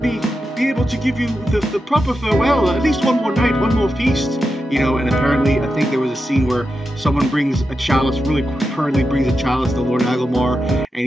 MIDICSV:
0, 0, Header, 1, 6, 480
1, 0, Start_track
1, 0, Key_signature, 4, "minor"
1, 0, Tempo, 697674
1, 1594, Time_signature, 4, 2, 24, 8
1, 7465, End_track
2, 0, Start_track
2, 0, Title_t, "String section"
2, 0, Program_c, 0, 48
2, 0, Note_on_c, 0, 59, 81
2, 0, Note_on_c, 0, 68, 70
2, 0, Note_on_c, 0, 75, 71
2, 0, Note_on_c, 0, 83, 81
2, 1562, Note_off_c, 0, 83, 0
2, 1564, Note_off_c, 0, 68, 0
2, 1568, Note_off_c, 0, 75, 0
2, 1569, Note_off_c, 0, 59, 0
2, 1582, Note_on_c, 0, 76, 74
2, 1583, Note_on_c, 0, 61, 76
2, 1583, Note_on_c, 0, 68, 69
2, 1583, Note_on_c, 0, 83, 81
2, 3251, Note_off_c, 0, 76, 0
2, 3252, Note_off_c, 0, 61, 0
2, 3252, Note_off_c, 0, 68, 0
2, 3265, Note_on_c, 0, 68, 70
2, 3265, Note_on_c, 0, 75, 69
2, 3266, Note_on_c, 0, 59, 79
2, 5408, Note_off_c, 0, 75, 0
2, 5409, Note_off_c, 0, 59, 0
2, 5426, Note_on_c, 0, 61, 79
2, 5426, Note_on_c, 0, 76, 74
2, 7093, Note_off_c, 0, 61, 0
2, 7093, Note_off_c, 0, 76, 0
2, 7111, Note_on_c, 0, 59, 81
2, 7112, Note_on_c, 0, 75, 70
2, 7465, Note_off_c, 0, 59, 0
2, 7465, Note_off_c, 0, 68, 0
2, 7465, Note_off_c, 0, 75, 0
2, 7465, Note_off_c, 0, 83, 0
2, 7465, End_track
3, 0, Start_track
3, 0, Title_t, "Tenor saxophone"
3, 0, Program_c, 1, 66
3, 1586, Note_on_c, 1, 64, 102
3, 1946, Note_off_c, 1, 64, 0
3, 1967, Note_on_c, 1, 66, 73
3, 2061, Note_off_c, 1, 66, 0
3, 2069, Note_on_c, 1, 64, 81
3, 2196, Note_off_c, 1, 64, 0
3, 2220, Note_on_c, 1, 61, 77
3, 2306, Note_off_c, 1, 61, 0
3, 2310, Note_on_c, 1, 59, 92
3, 2668, Note_off_c, 1, 59, 0
3, 3519, Note_on_c, 1, 59, 98
3, 3733, Note_off_c, 1, 59, 0
3, 3750, Note_on_c, 1, 56, 83
3, 4107, Note_off_c, 1, 56, 0
3, 7465, End_track
4, 0, Start_track
4, 0, Title_t, "Upright piano"
4, 0, Program_c, 2, 0
4, 0, Note_on_c, 2, 37, 85
4, 0, Note_on_c, 2, 51, 90
4, 0, Note_on_c, 2, 56, 85
4, 0, Note_on_c, 2, 59, 82
4, 0, Note_on_c, 2, 63, 107
4, 1236, Note_off_c, 2, 37, 0
4, 1238, Note_off_c, 2, 51, 0
4, 1239, Note_off_c, 2, 56, 0
4, 1240, Note_off_c, 2, 59, 0
4, 1241, Note_off_c, 2, 63, 0
4, 1600, Note_on_c, 2, 52, 92
4, 1604, Note_on_c, 2, 56, 84
4, 1606, Note_on_c, 2, 59, 90
4, 1611, Note_on_c, 2, 61, 107
4, 2268, Note_off_c, 2, 52, 0
4, 2270, Note_off_c, 2, 56, 0
4, 2272, Note_off_c, 2, 59, 0
4, 2274, Note_off_c, 2, 61, 0
4, 2306, Note_on_c, 2, 52, 89
4, 2310, Note_on_c, 2, 56, 86
4, 2313, Note_on_c, 2, 59, 95
4, 2316, Note_on_c, 2, 61, 104
4, 2655, Note_off_c, 2, 52, 0
4, 2657, Note_off_c, 2, 56, 0
4, 2659, Note_off_c, 2, 59, 0
4, 2660, Note_off_c, 2, 61, 0
4, 2793, Note_on_c, 2, 52, 94
4, 2797, Note_on_c, 2, 56, 89
4, 2800, Note_on_c, 2, 59, 89
4, 2803, Note_on_c, 2, 61, 100
4, 3241, Note_off_c, 2, 52, 0
4, 3243, Note_off_c, 2, 56, 0
4, 3245, Note_off_c, 2, 59, 0
4, 3246, Note_off_c, 2, 61, 0
4, 3270, Note_on_c, 2, 37, 78
4, 3273, Note_on_c, 2, 51, 77
4, 3274, Note_on_c, 2, 56, 70
4, 3278, Note_on_c, 2, 59, 76
4, 3280, Note_on_c, 2, 63, 89
4, 3496, Note_off_c, 2, 37, 0
4, 3497, Note_off_c, 2, 51, 0
4, 3498, Note_off_c, 2, 56, 0
4, 3500, Note_off_c, 2, 59, 0
4, 3501, Note_off_c, 2, 63, 0
4, 3513, Note_on_c, 2, 37, 84
4, 3516, Note_on_c, 2, 51, 88
4, 3518, Note_on_c, 2, 56, 82
4, 3521, Note_on_c, 2, 59, 83
4, 3524, Note_on_c, 2, 63, 109
4, 5076, Note_off_c, 2, 37, 0
4, 5077, Note_off_c, 2, 51, 0
4, 5078, Note_off_c, 2, 56, 0
4, 5080, Note_off_c, 2, 59, 0
4, 5081, Note_off_c, 2, 63, 0
4, 5441, Note_on_c, 2, 52, 95
4, 5444, Note_on_c, 2, 56, 87
4, 5448, Note_on_c, 2, 59, 90
4, 5451, Note_on_c, 2, 61, 105
4, 6109, Note_off_c, 2, 52, 0
4, 6110, Note_off_c, 2, 56, 0
4, 6112, Note_off_c, 2, 59, 0
4, 6114, Note_off_c, 2, 61, 0
4, 6145, Note_on_c, 2, 52, 90
4, 6149, Note_on_c, 2, 56, 87
4, 6152, Note_on_c, 2, 59, 94
4, 6155, Note_on_c, 2, 61, 107
4, 6495, Note_off_c, 2, 52, 0
4, 6497, Note_off_c, 2, 56, 0
4, 6498, Note_off_c, 2, 59, 0
4, 6499, Note_off_c, 2, 61, 0
4, 6635, Note_on_c, 2, 52, 93
4, 6638, Note_on_c, 2, 56, 88
4, 6642, Note_on_c, 2, 59, 87
4, 6645, Note_on_c, 2, 61, 97
4, 7082, Note_off_c, 2, 52, 0
4, 7083, Note_off_c, 2, 56, 0
4, 7086, Note_off_c, 2, 59, 0
4, 7087, Note_off_c, 2, 61, 0
4, 7113, Note_on_c, 2, 37, 79
4, 7115, Note_on_c, 2, 51, 80
4, 7118, Note_on_c, 2, 56, 71
4, 7120, Note_on_c, 2, 59, 74
4, 7123, Note_on_c, 2, 63, 89
4, 7337, Note_off_c, 2, 37, 0
4, 7338, Note_off_c, 2, 51, 0
4, 7340, Note_off_c, 2, 56, 0
4, 7341, Note_off_c, 2, 59, 0
4, 7342, Note_off_c, 2, 63, 0
4, 7355, Note_on_c, 2, 37, 85
4, 7357, Note_on_c, 2, 51, 87
4, 7360, Note_on_c, 2, 56, 84
4, 7362, Note_on_c, 2, 59, 82
4, 7365, Note_on_c, 2, 63, 108
4, 7465, Note_off_c, 2, 37, 0
4, 7465, Note_off_c, 2, 51, 0
4, 7465, Note_off_c, 2, 56, 0
4, 7465, Note_off_c, 2, 59, 0
4, 7465, Note_off_c, 2, 63, 0
4, 7465, End_track
5, 0, Start_track
5, 0, Title_t, "Fingered electric bass"
5, 0, Program_c, 3, 33
5, 534, Note_on_c, 3, 32, 91
5, 947, Note_off_c, 3, 32, 0
5, 1013, Note_on_c, 3, 35, 92
5, 1100, Note_off_c, 3, 35, 0
5, 1347, Note_on_c, 3, 36, 88
5, 1557, Note_off_c, 3, 36, 0
5, 1595, Note_on_c, 3, 37, 104
5, 2009, Note_off_c, 3, 37, 0
5, 2315, Note_on_c, 3, 35, 92
5, 2905, Note_off_c, 3, 35, 0
5, 3275, Note_on_c, 3, 37, 104
5, 3689, Note_off_c, 3, 37, 0
5, 3754, Note_on_c, 3, 35, 90
5, 3874, Note_off_c, 3, 35, 0
5, 4375, Note_on_c, 3, 32, 94
5, 4788, Note_off_c, 3, 32, 0
5, 4853, Note_on_c, 3, 35, 95
5, 4940, Note_off_c, 3, 35, 0
5, 5187, Note_on_c, 3, 36, 89
5, 5397, Note_off_c, 3, 36, 0
5, 5435, Note_on_c, 3, 37, 101
5, 5849, Note_off_c, 3, 37, 0
5, 6156, Note_on_c, 3, 35, 90
5, 6746, Note_off_c, 3, 35, 0
5, 7117, Note_on_c, 3, 37, 99
5, 7465, Note_off_c, 3, 37, 0
5, 7465, End_track
6, 0, Start_track
6, 0, Title_t, "Drums"
6, 154, Note_on_c, 9, 42, 119
6, 165, Note_on_c, 9, 38, 123
6, 223, Note_off_c, 9, 42, 0
6, 233, Note_off_c, 9, 38, 0
6, 295, Note_on_c, 9, 38, 39
6, 364, Note_off_c, 9, 38, 0
6, 390, Note_on_c, 9, 42, 84
6, 458, Note_off_c, 9, 42, 0
6, 533, Note_on_c, 9, 36, 91
6, 602, Note_off_c, 9, 36, 0
6, 631, Note_on_c, 9, 42, 81
6, 700, Note_off_c, 9, 42, 0
6, 878, Note_on_c, 9, 42, 73
6, 947, Note_off_c, 9, 42, 0
6, 1012, Note_on_c, 9, 36, 97
6, 1081, Note_off_c, 9, 36, 0
6, 1113, Note_on_c, 9, 42, 94
6, 1122, Note_on_c, 9, 38, 121
6, 1182, Note_off_c, 9, 42, 0
6, 1191, Note_off_c, 9, 38, 0
6, 1346, Note_on_c, 9, 36, 94
6, 1355, Note_on_c, 9, 46, 54
6, 1415, Note_off_c, 9, 36, 0
6, 1424, Note_off_c, 9, 46, 0
6, 1593, Note_on_c, 9, 42, 90
6, 1594, Note_on_c, 9, 36, 107
6, 1661, Note_off_c, 9, 42, 0
6, 1663, Note_off_c, 9, 36, 0
6, 1833, Note_on_c, 9, 42, 83
6, 1901, Note_off_c, 9, 42, 0
6, 2075, Note_on_c, 9, 42, 115
6, 2086, Note_on_c, 9, 38, 120
6, 2144, Note_off_c, 9, 42, 0
6, 2155, Note_off_c, 9, 38, 0
6, 2311, Note_on_c, 9, 42, 80
6, 2314, Note_on_c, 9, 36, 97
6, 2380, Note_off_c, 9, 42, 0
6, 2383, Note_off_c, 9, 36, 0
6, 2548, Note_on_c, 9, 36, 89
6, 2552, Note_on_c, 9, 42, 82
6, 2617, Note_off_c, 9, 36, 0
6, 2621, Note_off_c, 9, 42, 0
6, 2798, Note_on_c, 9, 42, 71
6, 2799, Note_on_c, 9, 36, 99
6, 2867, Note_off_c, 9, 42, 0
6, 2868, Note_off_c, 9, 36, 0
6, 3035, Note_on_c, 9, 42, 95
6, 3044, Note_on_c, 9, 38, 122
6, 3104, Note_off_c, 9, 42, 0
6, 3113, Note_off_c, 9, 38, 0
6, 3277, Note_on_c, 9, 42, 75
6, 3346, Note_off_c, 9, 42, 0
6, 3514, Note_on_c, 9, 42, 92
6, 3515, Note_on_c, 9, 36, 104
6, 3583, Note_off_c, 9, 42, 0
6, 3584, Note_off_c, 9, 36, 0
6, 3753, Note_on_c, 9, 36, 95
6, 3754, Note_on_c, 9, 42, 82
6, 3822, Note_off_c, 9, 36, 0
6, 3823, Note_off_c, 9, 42, 0
6, 3996, Note_on_c, 9, 42, 119
6, 4006, Note_on_c, 9, 38, 122
6, 4065, Note_off_c, 9, 42, 0
6, 4075, Note_off_c, 9, 38, 0
6, 4231, Note_on_c, 9, 42, 83
6, 4300, Note_off_c, 9, 42, 0
6, 4374, Note_on_c, 9, 36, 96
6, 4443, Note_off_c, 9, 36, 0
6, 4472, Note_on_c, 9, 42, 83
6, 4541, Note_off_c, 9, 42, 0
6, 4718, Note_on_c, 9, 42, 73
6, 4787, Note_off_c, 9, 42, 0
6, 4852, Note_on_c, 9, 36, 94
6, 4921, Note_off_c, 9, 36, 0
6, 4955, Note_on_c, 9, 42, 95
6, 4964, Note_on_c, 9, 38, 120
6, 5024, Note_off_c, 9, 42, 0
6, 5033, Note_off_c, 9, 38, 0
6, 5186, Note_on_c, 9, 36, 91
6, 5197, Note_on_c, 9, 42, 75
6, 5255, Note_off_c, 9, 36, 0
6, 5265, Note_off_c, 9, 42, 0
6, 5434, Note_on_c, 9, 42, 90
6, 5435, Note_on_c, 9, 36, 104
6, 5503, Note_off_c, 9, 36, 0
6, 5503, Note_off_c, 9, 42, 0
6, 5675, Note_on_c, 9, 42, 84
6, 5744, Note_off_c, 9, 42, 0
6, 5917, Note_on_c, 9, 42, 122
6, 5928, Note_on_c, 9, 38, 124
6, 5986, Note_off_c, 9, 42, 0
6, 5996, Note_off_c, 9, 38, 0
6, 6153, Note_on_c, 9, 42, 83
6, 6155, Note_on_c, 9, 36, 102
6, 6222, Note_off_c, 9, 42, 0
6, 6223, Note_off_c, 9, 36, 0
6, 6388, Note_on_c, 9, 36, 88
6, 6393, Note_on_c, 9, 42, 79
6, 6457, Note_off_c, 9, 36, 0
6, 6462, Note_off_c, 9, 42, 0
6, 6639, Note_on_c, 9, 36, 102
6, 6640, Note_on_c, 9, 42, 72
6, 6708, Note_off_c, 9, 36, 0
6, 6708, Note_off_c, 9, 42, 0
6, 6875, Note_on_c, 9, 42, 101
6, 6885, Note_on_c, 9, 38, 121
6, 6944, Note_off_c, 9, 42, 0
6, 6953, Note_off_c, 9, 38, 0
6, 7118, Note_on_c, 9, 42, 77
6, 7187, Note_off_c, 9, 42, 0
6, 7354, Note_on_c, 9, 42, 90
6, 7355, Note_on_c, 9, 36, 107
6, 7423, Note_off_c, 9, 42, 0
6, 7424, Note_off_c, 9, 36, 0
6, 7465, End_track
0, 0, End_of_file